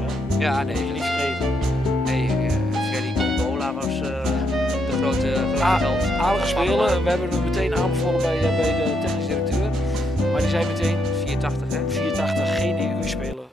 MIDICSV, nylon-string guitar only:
0, 0, Header, 1, 2, 480
1, 0, Start_track
1, 0, Key_signature, 0, "major"
1, 0, Tempo, 438276
1, 813, Time_signature, 4, 2, 24, 8
1, 14603, End_track
2, 0, Start_track
2, 0, Title_t, "Nylon-string guitar"
2, 0, Program_c, 0, 24
2, 0, Note_on_c, 0, 48, 54
2, 0, Note_on_c, 0, 55, 63
2, 0, Note_on_c, 0, 58, 62
2, 0, Note_on_c, 0, 64, 59
2, 296, Note_off_c, 0, 55, 0
2, 300, Note_off_c, 0, 58, 0
2, 300, Note_off_c, 0, 64, 0
2, 334, Note_on_c, 0, 55, 49
2, 339, Note_on_c, 0, 58, 48
2, 340, Note_on_c, 0, 64, 58
2, 775, Note_off_c, 0, 55, 0
2, 777, Note_off_c, 0, 58, 0
2, 778, Note_off_c, 0, 64, 0
2, 792, Note_off_c, 0, 48, 0
2, 816, Note_on_c, 0, 53, 51
2, 823, Note_on_c, 0, 60, 51
2, 824, Note_on_c, 0, 69, 64
2, 1498, Note_off_c, 0, 60, 0
2, 1500, Note_off_c, 0, 69, 0
2, 1536, Note_on_c, 0, 60, 56
2, 1536, Note_on_c, 0, 64, 56
2, 1543, Note_on_c, 0, 69, 64
2, 1752, Note_off_c, 0, 53, 0
2, 1787, Note_on_c, 0, 48, 50
2, 1976, Note_off_c, 0, 64, 0
2, 1977, Note_off_c, 0, 60, 0
2, 1980, Note_off_c, 0, 69, 0
2, 2025, Note_on_c, 0, 60, 65
2, 2030, Note_on_c, 0, 64, 62
2, 2036, Note_on_c, 0, 69, 71
2, 2461, Note_off_c, 0, 60, 0
2, 2464, Note_off_c, 0, 64, 0
2, 2466, Note_off_c, 0, 69, 0
2, 2504, Note_on_c, 0, 54, 56
2, 2509, Note_on_c, 0, 60, 56
2, 2512, Note_on_c, 0, 63, 68
2, 2717, Note_off_c, 0, 48, 0
2, 2733, Note_on_c, 0, 44, 55
2, 3421, Note_off_c, 0, 54, 0
2, 3424, Note_off_c, 0, 60, 0
2, 3425, Note_off_c, 0, 63, 0
2, 3455, Note_on_c, 0, 54, 66
2, 3458, Note_on_c, 0, 60, 63
2, 3462, Note_on_c, 0, 63, 65
2, 3670, Note_off_c, 0, 44, 0
2, 4137, Note_off_c, 0, 54, 0
2, 4137, Note_off_c, 0, 60, 0
2, 4140, Note_off_c, 0, 63, 0
2, 4181, Note_on_c, 0, 54, 51
2, 4186, Note_on_c, 0, 60, 52
2, 4191, Note_on_c, 0, 63, 54
2, 4487, Note_off_c, 0, 54, 0
2, 4490, Note_off_c, 0, 60, 0
2, 4491, Note_off_c, 0, 63, 0
2, 4656, Note_on_c, 0, 49, 54
2, 4662, Note_on_c, 0, 53, 55
2, 4664, Note_on_c, 0, 60, 58
2, 4665, Note_on_c, 0, 56, 58
2, 5338, Note_off_c, 0, 56, 0
2, 5339, Note_off_c, 0, 53, 0
2, 5342, Note_off_c, 0, 60, 0
2, 5385, Note_on_c, 0, 53, 62
2, 5390, Note_on_c, 0, 56, 49
2, 5393, Note_on_c, 0, 60, 63
2, 5594, Note_off_c, 0, 49, 0
2, 5622, Note_on_c, 0, 44, 51
2, 5822, Note_off_c, 0, 53, 0
2, 5824, Note_off_c, 0, 56, 0
2, 5826, Note_off_c, 0, 60, 0
2, 5863, Note_on_c, 0, 56, 64
2, 5867, Note_on_c, 0, 53, 67
2, 5874, Note_on_c, 0, 60, 62
2, 6301, Note_off_c, 0, 56, 0
2, 6303, Note_off_c, 0, 53, 0
2, 6305, Note_off_c, 0, 60, 0
2, 6350, Note_on_c, 0, 53, 66
2, 6355, Note_on_c, 0, 59, 59
2, 6357, Note_on_c, 0, 62, 73
2, 6555, Note_off_c, 0, 44, 0
2, 6590, Note_on_c, 0, 43, 55
2, 7265, Note_off_c, 0, 53, 0
2, 7267, Note_off_c, 0, 59, 0
2, 7268, Note_off_c, 0, 62, 0
2, 7309, Note_on_c, 0, 53, 55
2, 7315, Note_on_c, 0, 59, 61
2, 7320, Note_on_c, 0, 62, 62
2, 7519, Note_off_c, 0, 43, 0
2, 7544, Note_on_c, 0, 50, 53
2, 7984, Note_off_c, 0, 53, 0
2, 7988, Note_off_c, 0, 59, 0
2, 7989, Note_off_c, 0, 62, 0
2, 8025, Note_on_c, 0, 53, 52
2, 8029, Note_on_c, 0, 59, 52
2, 8030, Note_on_c, 0, 62, 56
2, 8330, Note_off_c, 0, 53, 0
2, 8331, Note_off_c, 0, 59, 0
2, 8332, Note_off_c, 0, 62, 0
2, 8476, Note_off_c, 0, 50, 0
2, 8495, Note_on_c, 0, 48, 55
2, 8497, Note_on_c, 0, 52, 54
2, 8506, Note_on_c, 0, 59, 56
2, 8512, Note_on_c, 0, 62, 62
2, 8973, Note_off_c, 0, 52, 0
2, 8975, Note_off_c, 0, 59, 0
2, 8981, Note_off_c, 0, 62, 0
2, 9222, Note_on_c, 0, 52, 66
2, 9228, Note_on_c, 0, 59, 56
2, 9232, Note_on_c, 0, 62, 64
2, 9432, Note_off_c, 0, 48, 0
2, 9457, Note_on_c, 0, 43, 58
2, 9660, Note_off_c, 0, 52, 0
2, 9663, Note_off_c, 0, 59, 0
2, 9664, Note_off_c, 0, 62, 0
2, 9693, Note_on_c, 0, 52, 59
2, 9699, Note_on_c, 0, 59, 68
2, 9704, Note_on_c, 0, 62, 74
2, 10136, Note_off_c, 0, 52, 0
2, 10138, Note_off_c, 0, 59, 0
2, 10141, Note_off_c, 0, 62, 0
2, 10182, Note_on_c, 0, 52, 60
2, 10183, Note_on_c, 0, 59, 60
2, 10196, Note_on_c, 0, 62, 75
2, 10380, Note_off_c, 0, 59, 0
2, 10381, Note_off_c, 0, 52, 0
2, 10387, Note_off_c, 0, 62, 0
2, 10392, Note_off_c, 0, 43, 0
2, 10426, Note_on_c, 0, 48, 58
2, 10431, Note_on_c, 0, 52, 59
2, 10435, Note_on_c, 0, 59, 51
2, 10439, Note_on_c, 0, 62, 62
2, 11104, Note_off_c, 0, 59, 0
2, 11105, Note_off_c, 0, 52, 0
2, 11108, Note_off_c, 0, 62, 0
2, 11152, Note_on_c, 0, 52, 64
2, 11156, Note_on_c, 0, 59, 60
2, 11161, Note_on_c, 0, 62, 69
2, 11356, Note_off_c, 0, 48, 0
2, 11384, Note_on_c, 0, 43, 53
2, 11826, Note_off_c, 0, 52, 0
2, 11826, Note_off_c, 0, 59, 0
2, 11827, Note_off_c, 0, 62, 0
2, 11866, Note_on_c, 0, 52, 62
2, 11872, Note_on_c, 0, 59, 61
2, 11876, Note_on_c, 0, 62, 60
2, 12301, Note_off_c, 0, 52, 0
2, 12305, Note_off_c, 0, 59, 0
2, 12305, Note_off_c, 0, 62, 0
2, 12314, Note_off_c, 0, 43, 0
2, 12348, Note_on_c, 0, 48, 49
2, 12352, Note_on_c, 0, 52, 51
2, 12353, Note_on_c, 0, 62, 53
2, 12355, Note_on_c, 0, 59, 56
2, 12650, Note_off_c, 0, 59, 0
2, 12651, Note_off_c, 0, 52, 0
2, 12652, Note_off_c, 0, 62, 0
2, 12813, Note_on_c, 0, 52, 55
2, 12827, Note_on_c, 0, 59, 53
2, 12833, Note_on_c, 0, 62, 55
2, 13278, Note_off_c, 0, 48, 0
2, 13290, Note_off_c, 0, 52, 0
2, 13292, Note_on_c, 0, 43, 49
2, 13297, Note_off_c, 0, 59, 0
2, 13300, Note_off_c, 0, 62, 0
2, 13532, Note_on_c, 0, 52, 55
2, 13540, Note_on_c, 0, 59, 53
2, 13545, Note_on_c, 0, 62, 72
2, 13974, Note_off_c, 0, 52, 0
2, 13978, Note_off_c, 0, 59, 0
2, 13980, Note_off_c, 0, 62, 0
2, 14003, Note_on_c, 0, 53, 58
2, 14010, Note_on_c, 0, 62, 74
2, 14014, Note_on_c, 0, 58, 64
2, 14212, Note_off_c, 0, 43, 0
2, 14225, Note_on_c, 0, 43, 54
2, 14603, Note_off_c, 0, 43, 0
2, 14603, Note_off_c, 0, 53, 0
2, 14603, Note_off_c, 0, 58, 0
2, 14603, Note_off_c, 0, 62, 0
2, 14603, End_track
0, 0, End_of_file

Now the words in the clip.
Hè? Ja, dat nee, moet je dat- niet vergeten. Nee, eh, Freddy Gondola was eh, de grote, grote held. Aardige spelen. We hebben hem meteen aanbevolen bij, eh, bij de technisch directeur. Maar die zei meteen 480 hè? 480 geen EU-speler.